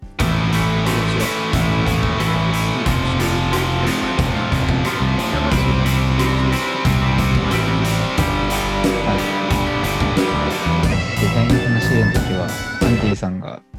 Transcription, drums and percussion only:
0.20 kick, closed hi-hat
0.53 closed hi-hat
0.86 cross-stick, closed hi-hat
1.20 closed hi-hat
1.53 kick, closed hi-hat
1.87 kick, closed hi-hat
2.03 kick
2.20 cross-stick, closed hi-hat
2.54 closed hi-hat
2.86 kick, closed hi-hat
3.20 closed hi-hat
3.53 cross-stick, closed hi-hat
3.87 closed hi-hat
4.19 kick, closed hi-hat
4.52 kick, closed hi-hat
4.69 kick
4.85 cross-stick, closed hi-hat
5.19 closed hi-hat
5.52 kick, closed hi-hat
5.86 closed hi-hat
6.19 cross-stick, closed hi-hat
6.52 closed hi-hat
6.85 kick, closed hi-hat
7.18 kick, closed hi-hat
7.35 kick
7.51 cross-stick, closed hi-hat
7.85 closed hi-hat
8.18 kick, closed hi-hat
8.50 closed hi-hat
8.84 snare, closed hi-hat
9.18 closed hi-hat
9.51 kick, closed hi-hat
9.84 closed hi-hat
10.00 kick
10.17 snare, closed hi-hat
10.51 closed hi-hat
10.83 kick, crash
11.17 closed hi-hat
11.50 kick, snare, closed hi-hat
11.82 closed hi-hat
12.14 kick, snare, closed hi-hat
12.48 closed hi-hat
12.81 kick, snare, closed hi-hat

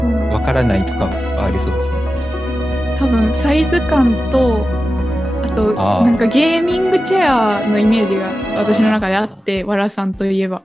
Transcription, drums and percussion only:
5.65 closed hi-hat
5.91 closed hi-hat
6.05 closed hi-hat
6.18 closed hi-hat
6.44 closed hi-hat
6.57 closed hi-hat
6.71 closed hi-hat
6.97 closed hi-hat
7.10 closed hi-hat
7.24 closed hi-hat
7.50 closed hi-hat
7.64 closed hi-hat
7.77 closed hi-hat
8.03 closed hi-hat
8.17 closed hi-hat
8.30 closed hi-hat
8.56 closed hi-hat
8.70 closed hi-hat
8.83 closed hi-hat

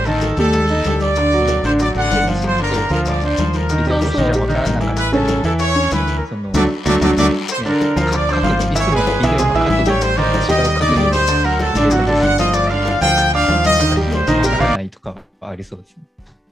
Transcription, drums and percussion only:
0.05 maracas
0.21 high bongo, high conga, short guiro, maracas
0.37 high bongo, short guiro, maracas
0.53 high bongo, high conga, long guiro, maracas
0.68 high bongo, maracas
0.84 high bongo, low bongo, high conga, short guiro, maracas
1.00 high bongo, high conga, short guiro, maracas
1.16 high bongo, high conga, long guiro, maracas
1.32 high conga, maracas
1.48 high bongo, high conga, short guiro, maracas
1.64 high bongo, high conga, short guiro, maracas
1.79 high bongo, high conga, long guiro, maracas
1.95 high bongo, high conga, maracas
2.11 high bongo, low bongo, high conga, short guiro, maracas
2.27 high bongo, high conga, short guiro, maracas
2.42 high bongo, high conga, long guiro, maracas
2.58 high conga, maracas
2.74 high bongo, high conga, short guiro, maracas
2.89 high bongo, high conga, short guiro, maracas
3.05 high bongo, high conga, long guiro, maracas
3.21 high bongo, high conga, maracas
3.37 high bongo, low bongo, high conga, short guiro, maracas
3.53 high bongo, high conga, short guiro, maracas
3.69 high bongo, high conga, long guiro, maracas
3.85 high conga, maracas
4.01 high bongo, high conga, short guiro, maracas
4.17 high bongo, high conga, short guiro, maracas
4.33 high bongo, long guiro, maracas
4.49 high bongo, maracas
4.65 high bongo, low bongo, high conga, short guiro, maracas
4.81 high bongo, high conga, short guiro, maracas
4.97 high bongo, high conga, long guiro, maracas
5.13 high conga, maracas
5.28 high bongo, high conga, short guiro, maracas
5.44 high bongo, high conga, short guiro, maracas
5.59 high bongo, high conga, long guiro, maracas
5.75 high bongo, high conga, maracas
5.91 high bongo, low bongo, high conga, short guiro, maracas
6.07 high bongo, short guiro, maracas
6.54 low bongo, high conga, long guiro, maracas
6.86 low bongo, high conga, long guiro, maracas
7.02 low bongo, high conga, long guiro, maracas
7.17 low bongo, high conga, long guiro, maracas
7.48 high bongo, high conga, long guiro, maracas
7.65 high bongo, high conga, maracas
7.81 high bongo, high conga, short guiro, maracas
7.96 high bongo, high conga, short guiro, maracas
8.12 high bongo, high conga, long guiro, maracas
8.28 high bongo, high conga, maracas
8.43 high bongo, low bongo, high conga, short guiro, maracas
8.59 high conga, short guiro, maracas
8.75 high bongo, high conga, long guiro, maracas
8.91 high bongo, high conga, maracas
9.07 high bongo, high conga, short guiro, maracas
9.23 high conga, short guiro, maracas
9.39 high bongo, high conga, low conga, maracas
9.55 high bongo, high conga, maracas
9.70 high bongo, low bongo, high conga, short guiro, maracas
9.85 high conga, short guiro, maracas
10.01 high bongo, high conga, long guiro, maracas
10.17 high bongo, high conga, maracas
10.34 high bongo, high conga, short guiro, maracas
10.49 high bongo, high conga, short guiro, maracas
10.64 high bongo, high conga, long guiro, maracas
10.81 high bongo, high conga, maracas
10.95 high bongo, low bongo, high conga, short guiro, maracas
11.13 high conga, short guiro, maracas
11.27 high bongo, high conga, long guiro, maracas
11.44 high bongo, high conga, maracas
11.59 high bongo, high conga, short guiro, maracas
11.75 high bongo, high conga, short guiro, maracas
11.91 high bongo, high conga, low conga, long guiro, maracas
12.07 high bongo, high conga, maracas
12.23 high bongo, low bongo, high conga, short guiro, maracas
12.38 high conga, short guiro, maracas
12.54 high bongo, high conga, long guiro, maracas
12.69 high bongo, maracas
12.85 high bongo, high conga, short guiro, maracas
13.01 high bongo, high conga, short guiro, maracas
13.17 high bongo, high conga, long guiro, maracas
13.33 high bongo, high conga, maracas
13.48 high bongo, low bongo, high conga, short guiro, maracas
13.64 high conga, short guiro, maracas
13.79 high bongo, high conga, long guiro, maracas
13.96 high bongo, maracas
14.11 high bongo, high conga, short guiro, maracas
14.27 high bongo, high conga, short guiro, maracas
14.43 high bongo, high conga, low conga, long guiro, maracas
14.59 high bongo, high conga, maracas

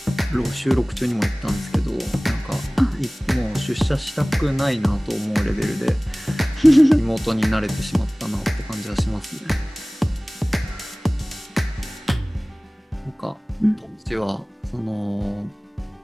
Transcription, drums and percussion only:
0.07 high conga, low conga
0.19 kick, clap, ride
0.33 closed hi-hat
0.45 open hi-hat, ride, low conga
0.59 closed hi-hat
0.71 kick, closed hi-hat, ride, high conga
0.97 open hi-hat, ride
1.11 closed hi-hat
1.23 kick, clap, closed hi-hat, ride
1.48 open hi-hat, ride, high conga, low conga
1.74 kick, closed hi-hat, ride
1.88 closed hi-hat
2.00 open hi-hat, ride
2.14 high conga, low conga
2.26 kick, clap, closed hi-hat, ride
2.40 closed hi-hat
2.52 open hi-hat, ride, low conga
2.66 closed hi-hat
2.78 kick, closed hi-hat, ride, high conga
2.92 closed hi-hat
3.04 open hi-hat, ride
3.18 closed hi-hat
3.29 kick, clap, closed hi-hat, ride
3.55 open hi-hat, ride, high conga, low conga
3.81 kick, closed hi-hat, ride
3.95 closed hi-hat
4.07 open hi-hat, ride
4.20 high conga, low conga
4.33 kick, clap, closed hi-hat, ride
4.47 closed hi-hat
4.59 open hi-hat, ride, low conga
4.73 closed hi-hat
4.85 kick, closed hi-hat, ride, high conga
5.11 open hi-hat, ride
5.24 closed hi-hat
5.36 kick, clap, closed hi-hat, ride
5.62 open hi-hat, ride, high conga, low conga
5.88 kick, closed hi-hat, ride
6.02 closed hi-hat
6.14 open hi-hat, ride
6.27 high conga, low conga
6.40 kick, clap, closed hi-hat, ride
6.54 closed hi-hat
6.66 open hi-hat, ride, low conga
6.80 closed hi-hat
6.91 kick, closed hi-hat, ride, high conga
7.17 open hi-hat, ride
7.31 closed hi-hat
7.43 kick, clap, closed hi-hat, ride
7.69 open hi-hat, ride, high conga, low conga
7.95 kick, closed hi-hat, ride
8.09 closed hi-hat
8.21 open hi-hat, ride
8.47 kick, clap, closed hi-hat, ride
8.61 closed hi-hat
8.73 open hi-hat, ride
8.87 closed hi-hat
8.98 kick, closed hi-hat, ride
9.24 open hi-hat, ride
9.38 closed hi-hat
9.50 kick, clap, closed hi-hat, ride
9.76 open hi-hat, ride
10.02 kick, closed hi-hat, ride
10.16 closed hi-hat
10.28 open hi-hat, ride
10.42 kick
10.54 kick, clap, closed hi-hat, ride
10.68 closed hi-hat
10.79 open hi-hat, ride
10.93 closed hi-hat
11.05 kick, closed hi-hat, ride
11.19 open hi-hat
11.31 open hi-hat, ride
11.45 closed hi-hat
11.57 kick, clap, closed hi-hat, ride
11.83 open hi-hat, ride
11.97 closed hi-hat
12.09 kick, clap, floor tom

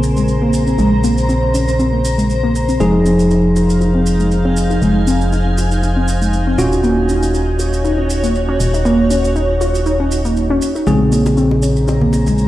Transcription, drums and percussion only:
0.03 shaker
0.17 shaker
0.28 shaker
0.54 shaker
0.67 shaker
0.79 shaker
1.04 shaker
1.18 shaker
1.29 shaker
1.54 shaker
1.68 shaker
1.80 shaker
2.05 shaker
2.19 shaker
2.30 shaker
2.55 shaker
2.69 shaker
2.80 shaker
3.06 shaker
3.19 shaker
3.31 shaker
3.56 shaker
3.70 shaker
3.81 shaker
4.06 shaker
4.20 shaker
4.32 shaker
4.57 shaker
4.71 shaker
4.82 shaker
5.07 shaker
5.21 shaker
5.33 shaker
5.58 shaker
5.72 shaker
5.83 shaker
6.08 shaker
6.22 shaker
6.33 shaker
6.59 shaker
6.72 shaker
6.84 shaker
7.09 shaker
7.23 shaker
7.34 shaker
7.59 shaker
7.73 shaker
7.85 shaker
8.10 shaker
8.24 shaker
8.35 shaker
8.60 shaker
8.74 shaker
8.86 shaker
9.11 shaker
9.25 shaker
9.36 shaker
9.61 shaker
9.75 shaker
9.86 shaker
10.12 shaker
10.25 shaker
10.37 shaker
10.62 shaker
10.76 shaker
10.87 high bongo, shaker
11.12 shaker
11.26 high bongo, shaker
11.37 shaker
11.51 high bongo
11.63 shaker
11.76 shaker
11.88 high bongo, shaker
12.01 low conga
12.13 high bongo, shaker
12.27 high conga, shaker
12.38 shaker

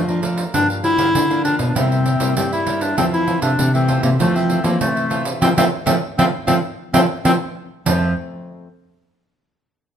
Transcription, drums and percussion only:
0.09 pandeiro
0.23 pandeiro
0.38 pandeiro
0.54 pandeiro
0.70 pandeiro
0.84 pandeiro
0.98 pandeiro
1.15 pandeiro
1.31 pandeiro
1.45 pandeiro
1.59 pandeiro
1.76 pandeiro
1.92 pandeiro
2.06 pandeiro
2.20 pandeiro
2.37 pandeiro
2.53 pandeiro
2.67 pandeiro
2.81 pandeiro
2.98 pandeiro
3.14 pandeiro
3.28 pandeiro
3.42 pandeiro
3.59 pandeiro
3.75 pandeiro
3.88 pandeiro
4.03 pandeiro
4.20 pandeiro
4.36 pandeiro
4.50 pandeiro
4.64 pandeiro
4.81 pandeiro
4.97 pandeiro
5.11 pandeiro
5.25 pandeiro
5.42 pandeiro
5.58 pandeiro
5.87 pandeiro
6.19 pandeiro
6.48 pandeiro
6.94 pandeiro
7.25 pandeiro
7.86 pandeiro

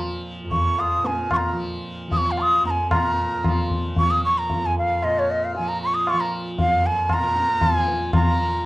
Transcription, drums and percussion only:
0.52 tabla tin, tabla ge
0.79 tabla na
1.05 tabla te
1.31 tabla na, tabla ge
2.11 tabla tin, tabla ge
2.37 tabla na
2.65 tabla te
2.91 tabla na, tabla ge
3.44 tabla na, tabla ge
3.70 tabla ge
3.97 tabla tin, tabla ge
4.50 tabla tin, tabla ge
5.02 tabla na
5.54 tabla tin
6.07 tabla na
6.58 tabla tin, tabla ge
7.10 tabla na, tabla ge
7.36 tabla te
7.62 tabla na, tabla ge
7.88 tabla te
8.13 tabla na, tabla ge

